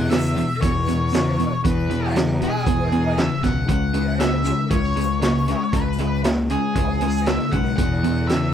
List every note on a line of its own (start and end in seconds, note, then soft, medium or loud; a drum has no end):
0.00 0.42 E2 medium
0.10 0.34 E2 medium
0.10 0.34 C#3 medium
0.10 0.61 E5 medium
0.10 snare loud
0.10 closed hi-hat medium
0.36 0.59 E2 medium
0.36 0.60 B2 medium
0.36 closed hi-hat medium
0.61 0.85 E2 medium
0.61 1.44 E2 medium
0.61 0.85 B2 medium
0.61 1.60 C#5 medium
0.61 kick loud
0.61 closed hi-hat medium
0.88 1.11 E2 medium
0.88 1.11 B2 medium
0.88 closed hi-hat medium
1.13 1.36 E2 medium
1.13 1.36 C#3 medium
1.13 snare loud
1.13 closed hi-hat medium
1.39 1.62 E2 medium
1.39 1.62 B2 medium
1.39 closed hi-hat medium
1.64 2.47 E2 medium
1.64 1.87 E2 medium
1.64 1.88 B2 medium
1.64 2.12 B4 medium
1.64 kick loud
1.64 closed hi-hat medium
1.90 2.13 E2 medium
1.90 2.13 B2 medium
1.90 closed hi-hat medium
2.16 2.39 E2 medium
2.16 2.39 C#3 medium
2.16 snare loud
2.16 closed hi-hat medium
2.42 2.64 E2 medium
2.42 2.65 B2 medium
2.42 3.21 G#4 medium
2.42 closed hi-hat medium
2.66 3.28 E2 medium
2.66 2.90 E2 medium
2.66 2.90 B2 medium
2.66 kick loud
2.66 closed hi-hat medium
2.92 3.15 E2 medium
2.92 3.16 B2 medium
2.92 closed hi-hat medium
3.17 3.41 E2 medium
3.17 3.41 C#3 loud
3.17 3.44 E5 loud
3.17 snare loud
3.17 closed hi-hat medium
3.43 3.64 C#2 loud
3.43 3.66 E2 medium
3.43 3.66 B2 medium
3.43 3.67 F#5 medium
3.43 kick medium
3.43 snare soft
3.43 closed hi-hat medium
3.68 4.51 C#2 medium
3.68 3.91 C#3 medium
3.68 3.92 G#3 medium
3.68 4.16 F#5 medium
3.68 kick loud
3.68 closed hi-hat medium
3.93 4.17 C#3 medium
3.93 4.17 G#3 medium
3.93 closed hi-hat medium
4.20 4.43 C#3 medium
4.20 4.43 A#3 medium
4.20 4.70 E5 medium
4.20 snare medium
4.20 closed hi-hat medium
4.44 4.68 C#3 medium
4.44 4.68 G#3 medium
4.44 closed hi-hat medium
4.70 5.53 C#2 medium
4.70 4.94 C#3 medium
4.70 4.94 G#3 medium
4.70 5.76 C#5 medium
4.70 kick loud
4.70 closed hi-hat medium
4.96 5.19 C#3 medium
4.96 5.20 G#3 medium
4.96 closed hi-hat medium
5.22 5.45 C#3 medium
5.22 5.45 A#3 medium
5.22 snare medium
5.22 closed hi-hat medium
5.48 5.71 C#3 medium
5.48 5.71 G#3 medium
5.48 snare soft
5.48 closed hi-hat medium
5.73 6.55 C#2 loud
5.73 5.96 C#3 medium
5.73 5.97 G#3 medium
5.73 6.21 B4 medium
5.73 kick loud
5.73 closed hi-hat medium
5.98 6.22 C#3 medium
5.98 6.23 G#3 medium
5.98 closed hi-hat medium
6.24 6.48 C#3 medium
6.24 6.48 A#3 medium
6.24 snare loud
6.24 closed hi-hat medium
6.50 6.73 C#3 medium
6.50 6.74 G#3 medium
6.50 7.29 G#4 medium
6.50 closed hi-hat medium
6.75 7.37 C#2 medium
6.75 6.99 C#3 medium
6.75 6.99 G#3 medium
6.75 kick loud
6.75 closed hi-hat medium
7.01 7.25 C#3 medium
7.01 7.25 G#3 medium
7.01 closed hi-hat medium
7.26 7.50 C#3 medium
7.26 7.50 A#3 medium
7.26 7.53 E5 medium
7.26 snare loud
7.26 closed hi-hat medium
7.52 7.73 B1 medium
7.52 7.76 C#3 medium
7.52 7.76 G#3 medium
7.52 7.76 F#5 medium
7.52 kick medium
7.52 closed hi-hat medium
7.77 8.53 E2 medium
7.77 8.01 E2 medium
7.77 8.02 B2 medium
7.77 8.25 F#5 loud
7.77 kick loud
7.77 closed hi-hat medium
8.04 8.27 E2 medium
8.04 8.27 B2 medium
8.04 closed hi-hat medium
8.28 8.53 E2 medium
8.28 8.53 C#3 medium
8.28 8.53 E5 medium
8.28 snare loud
8.28 closed hi-hat medium